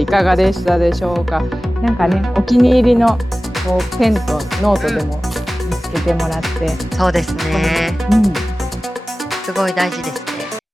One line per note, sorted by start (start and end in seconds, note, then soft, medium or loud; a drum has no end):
0.00 10.59 B2 medium
0.00 10.59 F#3 medium
0.08 0.16 B1 medium
0.08 0.19 F#4 medium
0.08 cross-stick medium
0.20 0.27 D4 medium
0.20 kick loud
0.32 0.39 B3 loud
0.32 cross-stick medium
0.44 0.52 B1 loud
0.44 0.48 B3 loud
0.56 0.64 B1 medium
0.68 0.75 F#4 medium
0.68 kick loud
0.68 cross-stick medium
0.92 1.00 B1 medium
0.92 0.99 B3 medium
0.92 cross-stick soft
1.04 1.12 B1 medium
1.16 1.23 B3 medium
1.16 kick loud
1.28 cross-stick medium
1.40 1.48 B1 medium
1.40 1.44 B4 medium
1.52 1.60 B1 medium
1.52 1.59 D4 medium
1.52 cross-stick medium
1.64 1.71 F#4 medium
1.64 kick loud
1.76 1.83 F#4 medium
1.88 1.96 B1 loud
1.88 1.95 B4 medium
1.88 cross-stick medium
2.00 2.08 B1 medium
2.00 2.11 F#4 medium
2.12 2.19 D4 medium
2.12 kick loud
2.12 cross-stick medium
2.24 2.31 B3 loud
2.36 2.44 B1 loud
2.36 2.40 B3 loud
2.48 2.56 B1 medium
2.48 cross-stick medium
2.60 2.67 F#4 medium
2.60 kick loud
2.72 cross-stick medium
2.84 2.92 B1 medium
2.84 2.91 B3 medium
2.96 3.04 B1 medium
3.08 3.15 B3 medium
3.08 kick loud
3.08 shaker medium
3.20 cross-stick medium
3.20 shaker soft
3.32 3.40 B1 medium
3.32 3.36 B3 medium
3.32 open hi-hat loud
3.44 3.52 B1 medium
3.44 3.51 D4 medium
3.44 shaker medium
3.56 3.63 F#4 medium
3.56 kick loud
3.56 cross-stick medium
3.56 clap loud
3.56 shaker soft
3.68 3.75 F#4 medium
3.68 shaker soft
3.80 3.88 B1 loud
3.80 3.87 B4 medium
3.80 cross-stick medium
3.80 clap medium
3.80 open hi-hat loud
3.92 4.00 B1 medium
3.92 4.03 F#4 medium
3.92 shaker medium
4.04 4.11 D4 medium
4.04 kick loud
4.04 shaker medium
4.16 4.23 B3 loud
4.16 cross-stick medium
4.16 shaker soft
4.28 4.36 B1 medium
4.28 4.32 B3 loud
4.28 open hi-hat loud
4.40 4.48 B1 medium
4.40 cross-stick medium
4.40 shaker medium
4.52 4.59 F#4 medium
4.52 kick loud
4.52 clap loud
4.52 shaker medium
4.64 shaker soft
4.76 4.84 B1 medium
4.76 4.83 C4 medium
4.76 cross-stick medium
4.76 open hi-hat loud
4.88 4.96 B1 medium
4.88 shaker medium
5.00 5.07 B3 medium
5.00 kick loud
5.00 cross-stick medium
5.00 shaker medium
5.12 shaker soft
5.24 5.32 B1 medium
5.24 5.28 B3 medium
5.24 open hi-hat loud
5.36 5.44 B1 medium
5.36 5.43 D4 medium
5.36 cross-stick medium
5.36 shaker medium
5.48 5.55 F#4 medium
5.48 kick loud
5.48 clap loud
5.48 shaker medium
5.60 5.67 F#4 medium
5.60 cross-stick medium
5.60 open hi-hat medium
5.60 shaker soft
5.72 5.80 B1 loud
5.72 5.79 B4 medium
5.72 open hi-hat loud
5.84 5.92 B1 medium
5.84 5.95 F#4 medium
5.84 shaker medium
5.96 6.03 D4 medium
5.96 kick loud
5.96 cross-stick medium
5.96 clap medium
5.96 shaker medium
6.08 6.15 B3 loud
6.08 shaker soft
6.20 6.28 B1 medium
6.20 6.24 B3 loud
6.20 cross-stick medium
6.20 open hi-hat loud
6.32 6.40 B1 medium
6.32 shaker medium
6.44 6.51 F#4 medium
6.44 kick loud
6.44 clap loud
6.44 shaker medium
6.56 cross-stick medium
6.56 shaker soft
6.68 6.76 B1 medium
6.68 6.75 C4 medium
6.68 open hi-hat loud
6.80 6.88 B1 medium
6.80 cross-stick medium
6.80 shaker medium
6.92 6.99 B3 medium
6.92 kick loud
6.92 shaker medium
7.04 shaker soft
7.16 7.24 B1 medium
7.16 7.20 B3 medium
7.16 cross-stick medium
7.16 open hi-hat loud
7.28 7.36 B1 medium
7.28 7.35 D4 medium
7.28 shaker medium
7.40 7.47 F#4 medium
7.40 kick loud
7.40 cross-stick soft
7.40 clap loud
7.40 shaker medium
7.52 7.59 F#4 medium
7.52 shaker soft
7.64 7.72 B1 loud
7.64 7.71 B4 medium
7.64 open hi-hat loud
7.76 7.84 B1 medium
7.76 7.87 F#4 medium
7.76 cross-stick medium
7.76 shaker medium
7.88 7.95 D4 medium
7.88 kick loud
7.88 shaker medium
8.00 8.07 B3 loud
8.00 cross-stick medium
8.00 shaker soft
8.12 8.20 B1 loud
8.12 8.16 B3 loud
8.12 open hi-hat loud
8.24 8.32 B1 medium
8.24 shaker medium
8.36 8.43 F#4 medium
8.36 kick loud
8.36 cross-stick medium
8.36 clap loud
8.36 shaker medium
8.48 shaker soft
8.60 8.68 B1 medium
8.60 8.67 C4 medium
8.60 cross-stick soft
8.60 open hi-hat medium
8.72 8.80 B1 medium
8.72 shaker medium
8.84 8.91 B3 medium
8.84 shaker medium
8.96 cross-stick medium
8.96 shaker soft
9.07 9.12 B3 medium
9.07 open hi-hat loud
9.20 9.27 D4 medium
9.20 cross-stick soft
9.20 shaker medium
9.32 9.39 F#4 medium
9.32 clap loud
9.32 shaker medium
9.44 9.51 F#4 medium
9.44 open hi-hat medium
9.44 shaker soft
9.56 9.63 B4 medium
9.56 cross-stick medium
9.56 open hi-hat loud
9.68 9.79 F#4 medium
9.68 shaker medium
9.80 9.87 D4 medium
9.80 cross-stick medium
9.80 clap medium
9.80 shaker medium
9.92 9.99 B3 loud
9.92 shaker soft
10.04 10.15 C4 medium
10.04 open hi-hat loud
10.16 cross-stick medium
10.16 shaker medium
10.28 10.39 D4 medium
10.28 clap loud
10.28 shaker medium
10.40 10.47 D5 loud
10.40 cross-stick medium
10.40 shaker soft
10.52 10.59 A3 medium
10.52 open hi-hat loud